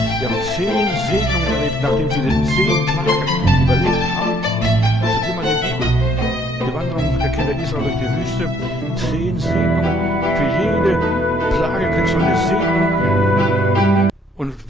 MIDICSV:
0, 0, Header, 1, 13, 480
1, 0, Start_track
1, 0, Tempo, 394997
1, 1315, Time_signature, 3, 2, 24, 8
1, 8502, Tempo, 402414
1, 12822, Tempo, 392670
1, 17076, End_track
2, 0, Start_track
2, 0, Title_t, "Violin section"
2, 0, Program_c, 0, 48
2, 112, Note_on_c, 0, 79, 72
2, 351, Note_off_c, 0, 79, 0
2, 360, Note_on_c, 0, 81, 70
2, 593, Note_on_c, 0, 76, 67
2, 597, Note_off_c, 0, 81, 0
2, 835, Note_off_c, 0, 76, 0
2, 847, Note_on_c, 0, 79, 79
2, 1082, Note_off_c, 0, 79, 0
2, 1088, Note_on_c, 0, 77, 70
2, 1317, Note_on_c, 0, 76, 88
2, 1321, Note_off_c, 0, 77, 0
2, 1557, Note_off_c, 0, 76, 0
2, 1562, Note_on_c, 0, 74, 66
2, 1798, Note_off_c, 0, 74, 0
2, 1807, Note_on_c, 0, 76, 71
2, 2289, Note_off_c, 0, 76, 0
2, 2547, Note_on_c, 0, 79, 67
2, 2638, Note_off_c, 0, 79, 0
2, 2785, Note_on_c, 0, 81, 73
2, 2876, Note_off_c, 0, 81, 0
2, 3034, Note_on_c, 0, 84, 72
2, 3253, Note_off_c, 0, 84, 0
2, 3265, Note_on_c, 0, 86, 89
2, 3357, Note_off_c, 0, 86, 0
2, 3494, Note_on_c, 0, 81, 77
2, 3588, Note_off_c, 0, 81, 0
2, 3738, Note_on_c, 0, 84, 84
2, 3831, Note_off_c, 0, 84, 0
2, 3968, Note_on_c, 0, 83, 81
2, 4062, Note_off_c, 0, 83, 0
2, 4209, Note_on_c, 0, 81, 95
2, 4303, Note_off_c, 0, 81, 0
2, 4455, Note_on_c, 0, 79, 72
2, 4675, Note_on_c, 0, 81, 74
2, 4680, Note_off_c, 0, 79, 0
2, 4758, Note_off_c, 0, 81, 0
2, 4769, Note_on_c, 0, 79, 68
2, 4846, Note_on_c, 0, 81, 70
2, 4848, Note_off_c, 0, 79, 0
2, 5152, Note_off_c, 0, 81, 0
2, 5387, Note_on_c, 0, 74, 82
2, 5482, Note_off_c, 0, 74, 0
2, 5634, Note_on_c, 0, 76, 92
2, 5728, Note_off_c, 0, 76, 0
2, 5868, Note_on_c, 0, 79, 75
2, 5963, Note_off_c, 0, 79, 0
2, 6112, Note_on_c, 0, 81, 76
2, 6343, Note_off_c, 0, 81, 0
2, 6350, Note_on_c, 0, 76, 69
2, 6444, Note_off_c, 0, 76, 0
2, 6597, Note_on_c, 0, 78, 84
2, 6826, Note_off_c, 0, 78, 0
2, 6835, Note_on_c, 0, 76, 72
2, 6929, Note_off_c, 0, 76, 0
2, 7068, Note_on_c, 0, 75, 86
2, 7163, Note_off_c, 0, 75, 0
2, 7297, Note_on_c, 0, 72, 65
2, 7527, Note_on_c, 0, 75, 61
2, 7534, Note_off_c, 0, 72, 0
2, 8013, Note_off_c, 0, 75, 0
2, 8262, Note_on_c, 0, 72, 56
2, 8358, Note_off_c, 0, 72, 0
2, 8490, Note_on_c, 0, 76, 74
2, 8586, Note_off_c, 0, 76, 0
2, 8734, Note_on_c, 0, 79, 63
2, 8829, Note_off_c, 0, 79, 0
2, 8966, Note_on_c, 0, 81, 63
2, 9062, Note_off_c, 0, 81, 0
2, 9210, Note_on_c, 0, 76, 54
2, 9305, Note_off_c, 0, 76, 0
2, 9451, Note_on_c, 0, 78, 52
2, 9680, Note_off_c, 0, 78, 0
2, 9694, Note_on_c, 0, 78, 51
2, 9932, Note_off_c, 0, 78, 0
2, 9935, Note_on_c, 0, 76, 49
2, 10892, Note_off_c, 0, 76, 0
2, 11894, Note_on_c, 0, 71, 40
2, 11989, Note_off_c, 0, 71, 0
2, 12346, Note_on_c, 0, 71, 39
2, 12442, Note_off_c, 0, 71, 0
2, 13296, Note_on_c, 0, 71, 39
2, 13394, Note_off_c, 0, 71, 0
2, 13768, Note_on_c, 0, 71, 40
2, 13866, Note_off_c, 0, 71, 0
2, 14753, Note_on_c, 0, 71, 45
2, 14851, Note_off_c, 0, 71, 0
2, 15233, Note_on_c, 0, 71, 43
2, 15331, Note_off_c, 0, 71, 0
2, 16204, Note_on_c, 0, 71, 52
2, 16302, Note_off_c, 0, 71, 0
2, 16678, Note_on_c, 0, 71, 51
2, 16776, Note_off_c, 0, 71, 0
2, 17076, End_track
3, 0, Start_track
3, 0, Title_t, "Flute"
3, 0, Program_c, 1, 73
3, 11394, Note_on_c, 1, 76, 61
3, 11838, Note_off_c, 1, 76, 0
3, 11888, Note_on_c, 1, 78, 59
3, 12259, Note_off_c, 1, 78, 0
3, 12266, Note_on_c, 1, 78, 45
3, 12337, Note_off_c, 1, 78, 0
3, 12348, Note_on_c, 1, 76, 64
3, 12818, Note_off_c, 1, 76, 0
3, 12825, Note_on_c, 1, 71, 72
3, 14241, Note_off_c, 1, 71, 0
3, 14275, Note_on_c, 1, 76, 70
3, 14745, Note_off_c, 1, 76, 0
3, 14759, Note_on_c, 1, 78, 66
3, 15224, Note_off_c, 1, 78, 0
3, 15232, Note_on_c, 1, 76, 72
3, 15702, Note_off_c, 1, 76, 0
3, 15708, Note_on_c, 1, 71, 81
3, 16644, Note_off_c, 1, 71, 0
3, 16663, Note_on_c, 1, 79, 84
3, 16736, Note_off_c, 1, 79, 0
3, 16888, Note_on_c, 1, 79, 77
3, 16962, Note_off_c, 1, 79, 0
3, 17076, End_track
4, 0, Start_track
4, 0, Title_t, "Oboe"
4, 0, Program_c, 2, 68
4, 11396, Note_on_c, 2, 71, 44
4, 14218, Note_off_c, 2, 71, 0
4, 14270, Note_on_c, 2, 71, 52
4, 17076, Note_off_c, 2, 71, 0
4, 17076, End_track
5, 0, Start_track
5, 0, Title_t, "Violin section"
5, 0, Program_c, 3, 48
5, 349, Note_on_c, 3, 72, 53
5, 352, Note_on_c, 3, 69, 52
5, 711, Note_off_c, 3, 72, 0
5, 712, Note_off_c, 3, 69, 0
5, 833, Note_on_c, 3, 72, 63
5, 837, Note_on_c, 3, 69, 53
5, 1192, Note_off_c, 3, 72, 0
5, 1194, Note_off_c, 3, 69, 0
5, 1796, Note_on_c, 3, 72, 54
5, 1803, Note_on_c, 3, 69, 60
5, 2160, Note_off_c, 3, 72, 0
5, 2163, Note_off_c, 3, 69, 0
5, 2288, Note_on_c, 3, 69, 64
5, 2288, Note_on_c, 3, 72, 64
5, 2643, Note_off_c, 3, 69, 0
5, 2643, Note_off_c, 3, 72, 0
5, 3259, Note_on_c, 3, 72, 63
5, 3262, Note_on_c, 3, 69, 54
5, 3609, Note_off_c, 3, 72, 0
5, 3611, Note_off_c, 3, 69, 0
5, 3727, Note_on_c, 3, 69, 72
5, 3734, Note_on_c, 3, 72, 70
5, 4081, Note_off_c, 3, 69, 0
5, 4085, Note_off_c, 3, 72, 0
5, 4681, Note_on_c, 3, 69, 60
5, 4686, Note_on_c, 3, 74, 60
5, 5032, Note_off_c, 3, 69, 0
5, 5034, Note_off_c, 3, 74, 0
5, 5156, Note_on_c, 3, 74, 68
5, 5161, Note_on_c, 3, 69, 68
5, 5508, Note_off_c, 3, 74, 0
5, 5510, Note_off_c, 3, 69, 0
5, 6125, Note_on_c, 3, 69, 59
5, 6127, Note_on_c, 3, 72, 57
5, 6471, Note_off_c, 3, 69, 0
5, 6472, Note_off_c, 3, 72, 0
5, 6594, Note_on_c, 3, 72, 61
5, 6597, Note_on_c, 3, 69, 62
5, 6948, Note_off_c, 3, 72, 0
5, 6949, Note_off_c, 3, 69, 0
5, 7542, Note_on_c, 3, 66, 55
5, 7544, Note_on_c, 3, 71, 47
5, 7898, Note_off_c, 3, 66, 0
5, 7899, Note_off_c, 3, 71, 0
5, 8019, Note_on_c, 3, 71, 53
5, 8025, Note_on_c, 3, 66, 50
5, 8376, Note_off_c, 3, 71, 0
5, 8380, Note_off_c, 3, 66, 0
5, 8978, Note_on_c, 3, 67, 46
5, 8985, Note_on_c, 3, 64, 40
5, 9333, Note_off_c, 3, 67, 0
5, 9337, Note_off_c, 3, 64, 0
5, 9444, Note_on_c, 3, 64, 39
5, 9446, Note_on_c, 3, 66, 40
5, 9808, Note_off_c, 3, 64, 0
5, 9809, Note_off_c, 3, 66, 0
5, 10439, Note_on_c, 3, 71, 34
5, 10444, Note_on_c, 3, 64, 34
5, 10796, Note_off_c, 3, 71, 0
5, 10798, Note_off_c, 3, 64, 0
5, 10909, Note_on_c, 3, 71, 38
5, 10913, Note_on_c, 3, 63, 36
5, 11273, Note_off_c, 3, 71, 0
5, 11275, Note_off_c, 3, 63, 0
5, 11885, Note_on_c, 3, 67, 38
5, 11980, Note_off_c, 3, 67, 0
5, 12355, Note_on_c, 3, 67, 45
5, 12450, Note_off_c, 3, 67, 0
5, 13297, Note_on_c, 3, 69, 41
5, 13395, Note_off_c, 3, 69, 0
5, 13791, Note_on_c, 3, 69, 49
5, 13889, Note_off_c, 3, 69, 0
5, 14748, Note_on_c, 3, 67, 43
5, 14845, Note_off_c, 3, 67, 0
5, 15253, Note_on_c, 3, 67, 49
5, 15350, Note_off_c, 3, 67, 0
5, 16201, Note_on_c, 3, 67, 50
5, 16299, Note_off_c, 3, 67, 0
5, 16667, Note_on_c, 3, 67, 59
5, 16764, Note_off_c, 3, 67, 0
5, 17076, End_track
6, 0, Start_track
6, 0, Title_t, "Clarinet"
6, 0, Program_c, 4, 71
6, 11409, Note_on_c, 4, 64, 43
6, 12840, Note_on_c, 4, 63, 45
6, 12858, Note_off_c, 4, 64, 0
6, 14269, Note_off_c, 4, 63, 0
6, 14276, Note_on_c, 4, 64, 50
6, 17076, Note_off_c, 4, 64, 0
6, 17076, End_track
7, 0, Start_track
7, 0, Title_t, "Viola section"
7, 0, Program_c, 5, 48
7, 342, Note_on_c, 5, 57, 51
7, 345, Note_on_c, 5, 64, 55
7, 707, Note_off_c, 5, 57, 0
7, 709, Note_off_c, 5, 64, 0
7, 831, Note_on_c, 5, 64, 49
7, 834, Note_on_c, 5, 57, 46
7, 1191, Note_off_c, 5, 64, 0
7, 1192, Note_off_c, 5, 57, 0
7, 1802, Note_on_c, 5, 57, 58
7, 1803, Note_on_c, 5, 64, 50
7, 2163, Note_off_c, 5, 57, 0
7, 2163, Note_off_c, 5, 64, 0
7, 2290, Note_on_c, 5, 64, 56
7, 2291, Note_on_c, 5, 57, 52
7, 2644, Note_off_c, 5, 57, 0
7, 2644, Note_off_c, 5, 64, 0
7, 3240, Note_on_c, 5, 57, 60
7, 3242, Note_on_c, 5, 65, 59
7, 3599, Note_off_c, 5, 57, 0
7, 3601, Note_off_c, 5, 65, 0
7, 3718, Note_on_c, 5, 65, 52
7, 3720, Note_on_c, 5, 57, 60
7, 4076, Note_off_c, 5, 65, 0
7, 4077, Note_off_c, 5, 57, 0
7, 4684, Note_on_c, 5, 57, 64
7, 4685, Note_on_c, 5, 65, 62
7, 5033, Note_off_c, 5, 57, 0
7, 5034, Note_off_c, 5, 65, 0
7, 5151, Note_on_c, 5, 57, 55
7, 5151, Note_on_c, 5, 65, 51
7, 5505, Note_off_c, 5, 57, 0
7, 5505, Note_off_c, 5, 65, 0
7, 6112, Note_on_c, 5, 57, 57
7, 6115, Note_on_c, 5, 64, 60
7, 6464, Note_off_c, 5, 57, 0
7, 6466, Note_off_c, 5, 64, 0
7, 6578, Note_on_c, 5, 57, 49
7, 6582, Note_on_c, 5, 64, 53
7, 6939, Note_off_c, 5, 57, 0
7, 6941, Note_off_c, 5, 64, 0
7, 7540, Note_on_c, 5, 57, 52
7, 7542, Note_on_c, 5, 60, 47
7, 7897, Note_off_c, 5, 57, 0
7, 7898, Note_off_c, 5, 60, 0
7, 8019, Note_on_c, 5, 57, 47
7, 8021, Note_on_c, 5, 60, 47
7, 8377, Note_off_c, 5, 57, 0
7, 8378, Note_off_c, 5, 60, 0
7, 8969, Note_on_c, 5, 60, 43
7, 8975, Note_on_c, 5, 57, 43
7, 9328, Note_off_c, 5, 60, 0
7, 9331, Note_off_c, 5, 57, 0
7, 9445, Note_on_c, 5, 60, 34
7, 9448, Note_on_c, 5, 57, 35
7, 9809, Note_off_c, 5, 60, 0
7, 9811, Note_off_c, 5, 57, 0
7, 10427, Note_on_c, 5, 55, 31
7, 10429, Note_on_c, 5, 59, 30
7, 10789, Note_off_c, 5, 55, 0
7, 10790, Note_off_c, 5, 59, 0
7, 10920, Note_on_c, 5, 54, 31
7, 10920, Note_on_c, 5, 59, 30
7, 11279, Note_off_c, 5, 54, 0
7, 11279, Note_off_c, 5, 59, 0
7, 11883, Note_on_c, 5, 64, 38
7, 11979, Note_off_c, 5, 64, 0
7, 12353, Note_on_c, 5, 64, 36
7, 12448, Note_off_c, 5, 64, 0
7, 13299, Note_on_c, 5, 63, 43
7, 13397, Note_off_c, 5, 63, 0
7, 13784, Note_on_c, 5, 63, 39
7, 13882, Note_off_c, 5, 63, 0
7, 14751, Note_on_c, 5, 64, 42
7, 14849, Note_off_c, 5, 64, 0
7, 15240, Note_on_c, 5, 64, 43
7, 15337, Note_off_c, 5, 64, 0
7, 16188, Note_on_c, 5, 64, 52
7, 16286, Note_off_c, 5, 64, 0
7, 16661, Note_on_c, 5, 64, 43
7, 16759, Note_off_c, 5, 64, 0
7, 17076, End_track
8, 0, Start_track
8, 0, Title_t, "Harp"
8, 0, Program_c, 6, 46
8, 0, Note_on_c, 6, 45, 48
8, 0, Note_on_c, 6, 57, 38
8, 0, Note_on_c, 6, 60, 36
8, 0, Note_on_c, 6, 69, 38
8, 0, Note_on_c, 6, 72, 37
8, 1101, Note_on_c, 6, 48, 49
8, 1144, Note_off_c, 6, 57, 0
8, 1158, Note_on_c, 6, 57, 42
8, 1198, Note_off_c, 6, 60, 0
8, 1213, Note_on_c, 6, 60, 41
8, 1229, Note_off_c, 6, 45, 0
8, 1254, Note_off_c, 6, 69, 0
8, 1268, Note_on_c, 6, 69, 41
8, 2558, Note_on_c, 6, 50, 55
8, 2602, Note_off_c, 6, 57, 0
8, 2617, Note_on_c, 6, 57, 46
8, 2656, Note_off_c, 6, 60, 0
8, 2670, Note_on_c, 6, 60, 46
8, 2676, Note_off_c, 6, 48, 0
8, 2711, Note_off_c, 6, 69, 0
8, 2726, Note_on_c, 6, 69, 45
8, 3870, Note_off_c, 6, 72, 0
8, 3993, Note_on_c, 6, 53, 55
8, 4034, Note_off_c, 6, 57, 0
8, 4049, Note_on_c, 6, 57, 42
8, 4103, Note_on_c, 6, 62, 52
8, 4118, Note_off_c, 6, 50, 0
8, 4140, Note_off_c, 6, 69, 0
8, 4155, Note_on_c, 6, 69, 48
8, 4174, Note_off_c, 6, 60, 0
8, 5411, Note_on_c, 6, 45, 56
8, 5450, Note_off_c, 6, 57, 0
8, 5464, Note_on_c, 6, 57, 43
8, 5517, Note_on_c, 6, 60, 43
8, 5542, Note_off_c, 6, 53, 0
8, 5556, Note_off_c, 6, 69, 0
8, 5570, Note_on_c, 6, 69, 47
8, 5597, Note_off_c, 6, 62, 0
8, 6855, Note_on_c, 6, 47, 45
8, 6895, Note_off_c, 6, 57, 0
8, 6910, Note_on_c, 6, 57, 43
8, 6949, Note_off_c, 6, 60, 0
8, 6963, Note_on_c, 6, 60, 43
8, 6976, Note_off_c, 6, 45, 0
8, 7021, Note_on_c, 6, 66, 44
8, 8294, Note_on_c, 6, 48, 43
8, 8332, Note_off_c, 6, 57, 0
8, 8347, Note_on_c, 6, 57, 37
8, 8390, Note_off_c, 6, 60, 0
8, 8405, Note_on_c, 6, 60, 36
8, 8414, Note_off_c, 6, 47, 0
8, 8459, Note_on_c, 6, 64, 36
8, 8498, Note_off_c, 6, 66, 0
8, 9247, Note_on_c, 6, 45, 33
8, 9290, Note_off_c, 6, 57, 0
8, 9304, Note_on_c, 6, 57, 27
8, 9344, Note_off_c, 6, 60, 0
8, 9358, Note_on_c, 6, 60, 28
8, 9373, Note_off_c, 6, 48, 0
8, 9397, Note_off_c, 6, 64, 0
8, 9411, Note_on_c, 6, 64, 28
8, 9446, Note_off_c, 6, 69, 0
8, 9741, Note_on_c, 6, 47, 32
8, 9793, Note_on_c, 6, 55, 28
8, 9848, Note_on_c, 6, 59, 25
8, 9854, Note_off_c, 6, 45, 0
8, 9882, Note_off_c, 6, 57, 0
8, 9883, Note_off_c, 6, 64, 0
8, 9897, Note_on_c, 6, 64, 25
8, 9909, Note_off_c, 6, 60, 0
8, 10691, Note_off_c, 6, 47, 0
8, 10706, Note_on_c, 6, 47, 27
8, 10758, Note_on_c, 6, 54, 25
8, 10801, Note_off_c, 6, 59, 0
8, 10815, Note_on_c, 6, 59, 23
8, 10860, Note_off_c, 6, 55, 0
8, 10869, Note_on_c, 6, 63, 23
8, 10912, Note_off_c, 6, 64, 0
8, 11313, Note_off_c, 6, 47, 0
8, 11340, Note_off_c, 6, 54, 0
8, 11395, Note_off_c, 6, 63, 0
8, 11397, Note_on_c, 6, 40, 45
8, 11638, Note_on_c, 6, 55, 38
8, 11881, Note_on_c, 6, 64, 35
8, 12119, Note_on_c, 6, 71, 39
8, 12340, Note_off_c, 6, 64, 0
8, 12355, Note_on_c, 6, 64, 36
8, 12589, Note_off_c, 6, 59, 0
8, 12604, Note_on_c, 6, 59, 35
8, 12810, Note_off_c, 6, 40, 0
8, 12824, Note_on_c, 6, 40, 47
8, 12840, Note_off_c, 6, 55, 0
8, 12844, Note_off_c, 6, 64, 0
8, 13069, Note_on_c, 6, 57, 38
8, 13306, Note_on_c, 6, 63, 39
8, 13539, Note_off_c, 6, 71, 0
8, 13554, Note_on_c, 6, 71, 45
8, 13779, Note_off_c, 6, 63, 0
8, 13794, Note_on_c, 6, 63, 38
8, 14012, Note_off_c, 6, 59, 0
8, 14027, Note_on_c, 6, 59, 35
8, 14253, Note_off_c, 6, 40, 0
8, 14268, Note_on_c, 6, 40, 52
8, 14291, Note_off_c, 6, 57, 0
8, 14292, Note_off_c, 6, 63, 0
8, 14507, Note_on_c, 6, 55, 37
8, 14753, Note_on_c, 6, 64, 38
8, 14982, Note_off_c, 6, 71, 0
8, 14997, Note_on_c, 6, 71, 45
8, 15220, Note_off_c, 6, 64, 0
8, 15234, Note_on_c, 6, 64, 43
8, 15463, Note_off_c, 6, 59, 0
8, 15478, Note_on_c, 6, 59, 39
8, 15715, Note_on_c, 6, 43, 55
8, 15731, Note_off_c, 6, 40, 0
8, 15938, Note_off_c, 6, 55, 0
8, 15953, Note_on_c, 6, 55, 41
8, 16168, Note_off_c, 6, 64, 0
8, 16183, Note_on_c, 6, 64, 42
8, 16414, Note_off_c, 6, 71, 0
8, 16428, Note_on_c, 6, 71, 51
8, 16655, Note_off_c, 6, 64, 0
8, 16670, Note_on_c, 6, 64, 51
8, 16896, Note_off_c, 6, 59, 0
8, 16911, Note_on_c, 6, 59, 46
8, 17076, Note_off_c, 6, 43, 0
8, 17076, Note_off_c, 6, 55, 0
8, 17076, Note_off_c, 6, 59, 0
8, 17076, Note_off_c, 6, 64, 0
8, 17076, Note_off_c, 6, 71, 0
8, 17076, End_track
9, 0, Start_track
9, 0, Title_t, "French horn section"
9, 0, Program_c, 7, 60
9, 11893, Note_on_c, 7, 59, 40
9, 11894, Note_on_c, 7, 55, 39
9, 12059, Note_off_c, 7, 59, 0
9, 12060, Note_off_c, 7, 55, 0
9, 12345, Note_on_c, 7, 55, 42
9, 12346, Note_on_c, 7, 59, 37
9, 12516, Note_off_c, 7, 55, 0
9, 12517, Note_off_c, 7, 59, 0
9, 13312, Note_on_c, 7, 57, 46
9, 13312, Note_on_c, 7, 63, 44
9, 13483, Note_off_c, 7, 57, 0
9, 13484, Note_off_c, 7, 63, 0
9, 13781, Note_on_c, 7, 57, 44
9, 13785, Note_on_c, 7, 63, 44
9, 13956, Note_off_c, 7, 57, 0
9, 13959, Note_off_c, 7, 63, 0
9, 14745, Note_on_c, 7, 55, 44
9, 14761, Note_on_c, 7, 64, 49
9, 14920, Note_off_c, 7, 55, 0
9, 14932, Note_off_c, 7, 64, 0
9, 15223, Note_on_c, 7, 55, 49
9, 15231, Note_on_c, 7, 64, 53
9, 15398, Note_off_c, 7, 55, 0
9, 15404, Note_off_c, 7, 64, 0
9, 16190, Note_on_c, 7, 64, 52
9, 16199, Note_on_c, 7, 55, 50
9, 16361, Note_off_c, 7, 64, 0
9, 16368, Note_off_c, 7, 55, 0
9, 16659, Note_on_c, 7, 64, 53
9, 16661, Note_on_c, 7, 55, 57
9, 16831, Note_off_c, 7, 64, 0
9, 16833, Note_off_c, 7, 55, 0
9, 17076, End_track
10, 0, Start_track
10, 0, Title_t, "Bassoon"
10, 0, Program_c, 8, 70
10, 11414, Note_on_c, 8, 55, 42
10, 12833, Note_on_c, 8, 57, 51
10, 12851, Note_off_c, 8, 55, 0
10, 15232, Note_on_c, 8, 55, 52
10, 15251, Note_off_c, 8, 57, 0
10, 17076, Note_off_c, 8, 55, 0
10, 17076, End_track
11, 0, Start_track
11, 0, Title_t, "Cello section"
11, 0, Program_c, 10, 48
11, 0, Note_on_c, 10, 45, 65
11, 247, Note_off_c, 10, 45, 0
11, 1314, Note_on_c, 10, 36, 65
11, 1697, Note_off_c, 10, 36, 0
11, 2768, Note_on_c, 10, 38, 75
11, 3144, Note_off_c, 10, 38, 0
11, 4195, Note_on_c, 10, 41, 73
11, 4574, Note_off_c, 10, 41, 0
11, 5621, Note_on_c, 10, 45, 73
11, 6001, Note_off_c, 10, 45, 0
11, 7061, Note_on_c, 10, 47, 62
11, 7440, Note_off_c, 10, 47, 0
11, 8490, Note_on_c, 10, 48, 51
11, 8870, Note_off_c, 10, 48, 0
11, 9447, Note_on_c, 10, 45, 42
11, 9832, Note_off_c, 10, 45, 0
11, 9928, Note_on_c, 10, 47, 41
11, 10318, Note_off_c, 10, 47, 0
11, 10420, Note_on_c, 10, 47, 38
11, 10516, Note_off_c, 10, 47, 0
11, 10664, Note_on_c, 10, 50, 43
11, 10760, Note_off_c, 10, 50, 0
11, 10909, Note_on_c, 10, 51, 33
11, 11004, Note_off_c, 10, 51, 0
11, 11150, Note_on_c, 10, 45, 33
11, 11390, Note_off_c, 10, 45, 0
11, 11397, Note_on_c, 10, 52, 49
11, 11840, Note_off_c, 10, 52, 0
11, 11870, Note_on_c, 10, 54, 51
11, 12335, Note_off_c, 10, 54, 0
11, 12343, Note_on_c, 10, 52, 53
11, 12809, Note_off_c, 10, 52, 0
11, 12810, Note_on_c, 10, 47, 49
11, 14234, Note_off_c, 10, 47, 0
11, 14264, Note_on_c, 10, 52, 59
11, 14742, Note_on_c, 10, 54, 67
11, 14749, Note_off_c, 10, 52, 0
11, 15228, Note_off_c, 10, 54, 0
11, 15228, Note_on_c, 10, 52, 57
11, 15699, Note_on_c, 10, 47, 61
11, 15700, Note_off_c, 10, 52, 0
11, 16639, Note_off_c, 10, 47, 0
11, 16661, Note_on_c, 10, 55, 75
11, 16874, Note_off_c, 10, 55, 0
11, 16889, Note_on_c, 10, 55, 70
11, 16986, Note_off_c, 10, 55, 0
11, 17076, End_track
12, 0, Start_track
12, 0, Title_t, "Double bass section"
12, 0, Program_c, 11, 48
12, 0, Note_on_c, 11, 33, 63
12, 244, Note_off_c, 11, 33, 0
12, 1321, Note_on_c, 11, 36, 69
12, 1701, Note_off_c, 11, 36, 0
12, 2770, Note_on_c, 11, 38, 70
12, 3145, Note_off_c, 11, 38, 0
12, 4203, Note_on_c, 11, 29, 74
12, 4579, Note_off_c, 11, 29, 0
12, 5621, Note_on_c, 11, 33, 67
12, 6001, Note_off_c, 11, 33, 0
12, 7067, Note_on_c, 11, 35, 66
12, 7443, Note_off_c, 11, 35, 0
12, 8502, Note_on_c, 11, 36, 55
12, 8876, Note_off_c, 11, 36, 0
12, 9461, Note_on_c, 11, 33, 45
12, 9840, Note_off_c, 11, 33, 0
12, 9936, Note_on_c, 11, 35, 44
12, 10322, Note_off_c, 11, 35, 0
12, 10909, Note_on_c, 11, 35, 35
12, 11295, Note_off_c, 11, 35, 0
12, 11403, Note_on_c, 11, 40, 49
12, 11797, Note_off_c, 11, 40, 0
12, 12827, Note_on_c, 11, 40, 53
12, 13224, Note_off_c, 11, 40, 0
12, 14265, Note_on_c, 11, 40, 53
12, 14669, Note_off_c, 11, 40, 0
12, 15712, Note_on_c, 11, 43, 56
12, 16110, Note_off_c, 11, 43, 0
12, 17076, End_track
13, 0, Start_track
13, 0, Title_t, "Tuba"
13, 0, Program_c, 12, 58
13, 11397, Note_on_c, 12, 28, 53
13, 11794, Note_off_c, 12, 28, 0
13, 12822, Note_on_c, 12, 28, 53
13, 13222, Note_off_c, 12, 28, 0
13, 14266, Note_on_c, 12, 28, 55
13, 14670, Note_off_c, 12, 28, 0
13, 15713, Note_on_c, 12, 31, 61
13, 16110, Note_off_c, 12, 31, 0
13, 17076, End_track
0, 0, End_of_file